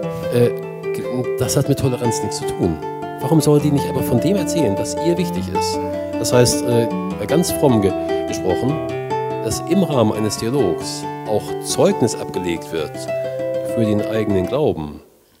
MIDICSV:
0, 0, Header, 1, 2, 480
1, 0, Start_track
1, 0, Tempo, 598205
1, 21, Time_signature, 3, 2, 24, 8
1, 2421, Tempo, 583090
1, 5781, Tempo, 603622
1, 7221, Tempo, 623053
1, 8181, Tempo, 655022
1, 10101, Tempo, 603015
1, 11524, End_track
2, 0, Start_track
2, 0, Title_t, "Nylon-string guitar"
2, 0, Program_c, 0, 24
2, 22, Note_on_c, 0, 52, 80
2, 183, Note_on_c, 0, 72, 93
2, 345, Note_on_c, 0, 67, 68
2, 437, Note_off_c, 0, 72, 0
2, 503, Note_on_c, 0, 69, 66
2, 658, Note_off_c, 0, 67, 0
2, 668, Note_on_c, 0, 67, 75
2, 836, Note_on_c, 0, 72, 68
2, 985, Note_off_c, 0, 67, 0
2, 994, Note_on_c, 0, 67, 74
2, 1145, Note_off_c, 0, 72, 0
2, 1154, Note_on_c, 0, 72, 74
2, 1231, Note_off_c, 0, 69, 0
2, 1315, Note_on_c, 0, 64, 68
2, 1438, Note_off_c, 0, 52, 0
2, 1471, Note_on_c, 0, 50, 81
2, 1472, Note_off_c, 0, 72, 0
2, 1473, Note_off_c, 0, 64, 0
2, 1473, Note_off_c, 0, 67, 0
2, 1640, Note_on_c, 0, 69, 101
2, 1786, Note_on_c, 0, 65, 73
2, 1888, Note_off_c, 0, 69, 0
2, 1941, Note_on_c, 0, 67, 72
2, 2099, Note_off_c, 0, 65, 0
2, 2108, Note_on_c, 0, 65, 88
2, 2261, Note_off_c, 0, 67, 0
2, 2264, Note_on_c, 0, 69, 77
2, 2415, Note_off_c, 0, 65, 0
2, 2424, Note_on_c, 0, 65, 85
2, 2570, Note_off_c, 0, 69, 0
2, 2580, Note_on_c, 0, 69, 75
2, 2736, Note_on_c, 0, 62, 76
2, 2863, Note_off_c, 0, 50, 0
2, 2893, Note_on_c, 0, 41, 94
2, 2894, Note_off_c, 0, 62, 0
2, 2895, Note_off_c, 0, 69, 0
2, 2897, Note_off_c, 0, 65, 0
2, 3046, Note_on_c, 0, 69, 112
2, 3217, Note_on_c, 0, 62, 82
2, 3305, Note_off_c, 0, 69, 0
2, 3377, Note_on_c, 0, 64, 78
2, 3529, Note_off_c, 0, 62, 0
2, 3539, Note_on_c, 0, 62, 90
2, 3701, Note_off_c, 0, 64, 0
2, 3704, Note_on_c, 0, 69, 86
2, 3852, Note_off_c, 0, 62, 0
2, 3862, Note_on_c, 0, 62, 94
2, 4017, Note_off_c, 0, 69, 0
2, 4027, Note_on_c, 0, 69, 81
2, 4191, Note_on_c, 0, 53, 81
2, 4312, Note_off_c, 0, 41, 0
2, 4345, Note_off_c, 0, 62, 0
2, 4346, Note_off_c, 0, 69, 0
2, 4347, Note_on_c, 0, 42, 93
2, 4348, Note_off_c, 0, 53, 0
2, 4504, Note_on_c, 0, 69, 111
2, 4658, Note_on_c, 0, 62, 87
2, 4758, Note_off_c, 0, 69, 0
2, 4821, Note_on_c, 0, 64, 81
2, 4973, Note_off_c, 0, 62, 0
2, 4982, Note_on_c, 0, 62, 96
2, 5141, Note_off_c, 0, 64, 0
2, 5144, Note_on_c, 0, 69, 93
2, 5294, Note_off_c, 0, 62, 0
2, 5304, Note_on_c, 0, 62, 102
2, 5453, Note_off_c, 0, 69, 0
2, 5462, Note_on_c, 0, 69, 86
2, 5621, Note_on_c, 0, 54, 82
2, 5748, Note_off_c, 0, 42, 0
2, 5781, Note_off_c, 0, 54, 0
2, 5781, Note_off_c, 0, 69, 0
2, 5782, Note_off_c, 0, 62, 0
2, 5785, Note_on_c, 0, 40, 108
2, 5935, Note_on_c, 0, 67, 120
2, 6089, Note_on_c, 0, 64, 89
2, 6194, Note_off_c, 0, 67, 0
2, 6250, Note_on_c, 0, 66, 82
2, 6405, Note_off_c, 0, 64, 0
2, 6415, Note_on_c, 0, 64, 91
2, 6563, Note_off_c, 0, 66, 0
2, 6566, Note_on_c, 0, 67, 94
2, 6716, Note_off_c, 0, 64, 0
2, 6726, Note_on_c, 0, 64, 90
2, 6881, Note_off_c, 0, 67, 0
2, 6891, Note_on_c, 0, 67, 83
2, 7042, Note_on_c, 0, 47, 85
2, 7190, Note_off_c, 0, 40, 0
2, 7201, Note_off_c, 0, 47, 0
2, 7204, Note_on_c, 0, 48, 98
2, 7212, Note_off_c, 0, 64, 0
2, 7215, Note_off_c, 0, 67, 0
2, 7370, Note_on_c, 0, 69, 105
2, 7523, Note_on_c, 0, 64, 84
2, 7628, Note_off_c, 0, 69, 0
2, 7681, Note_on_c, 0, 66, 70
2, 7833, Note_off_c, 0, 64, 0
2, 7842, Note_on_c, 0, 64, 81
2, 7999, Note_off_c, 0, 66, 0
2, 8002, Note_on_c, 0, 69, 80
2, 8143, Note_off_c, 0, 48, 0
2, 8172, Note_off_c, 0, 69, 0
2, 8172, Note_on_c, 0, 49, 91
2, 8173, Note_off_c, 0, 64, 0
2, 8334, Note_on_c, 0, 57, 65
2, 8484, Note_off_c, 0, 57, 0
2, 8493, Note_on_c, 0, 57, 66
2, 8499, Note_on_c, 0, 67, 89
2, 8643, Note_off_c, 0, 57, 0
2, 8644, Note_off_c, 0, 49, 0
2, 8646, Note_off_c, 0, 67, 0
2, 8656, Note_on_c, 0, 50, 83
2, 8821, Note_on_c, 0, 69, 91
2, 8987, Note_on_c, 0, 66, 67
2, 9082, Note_off_c, 0, 69, 0
2, 9149, Note_on_c, 0, 67, 62
2, 9300, Note_off_c, 0, 66, 0
2, 9309, Note_on_c, 0, 66, 72
2, 9461, Note_off_c, 0, 67, 0
2, 9464, Note_on_c, 0, 69, 67
2, 9609, Note_off_c, 0, 66, 0
2, 9618, Note_on_c, 0, 66, 68
2, 9774, Note_off_c, 0, 69, 0
2, 9783, Note_on_c, 0, 69, 63
2, 9942, Note_on_c, 0, 62, 59
2, 10067, Note_off_c, 0, 50, 0
2, 10097, Note_off_c, 0, 66, 0
2, 10099, Note_off_c, 0, 62, 0
2, 10100, Note_off_c, 0, 69, 0
2, 10100, Note_on_c, 0, 48, 82
2, 10233, Note_on_c, 0, 64, 74
2, 10339, Note_off_c, 0, 64, 0
2, 10342, Note_on_c, 0, 76, 101
2, 10472, Note_on_c, 0, 72, 72
2, 10539, Note_off_c, 0, 76, 0
2, 10590, Note_on_c, 0, 64, 76
2, 10701, Note_off_c, 0, 72, 0
2, 10710, Note_on_c, 0, 72, 78
2, 10817, Note_off_c, 0, 64, 0
2, 10826, Note_on_c, 0, 64, 74
2, 10947, Note_on_c, 0, 66, 59
2, 11055, Note_off_c, 0, 64, 0
2, 11065, Note_on_c, 0, 64, 76
2, 11178, Note_off_c, 0, 66, 0
2, 11188, Note_on_c, 0, 66, 62
2, 11301, Note_off_c, 0, 64, 0
2, 11311, Note_on_c, 0, 64, 72
2, 11423, Note_off_c, 0, 72, 0
2, 11427, Note_on_c, 0, 60, 72
2, 11508, Note_off_c, 0, 48, 0
2, 11524, Note_off_c, 0, 60, 0
2, 11524, Note_off_c, 0, 64, 0
2, 11524, Note_off_c, 0, 66, 0
2, 11524, End_track
0, 0, End_of_file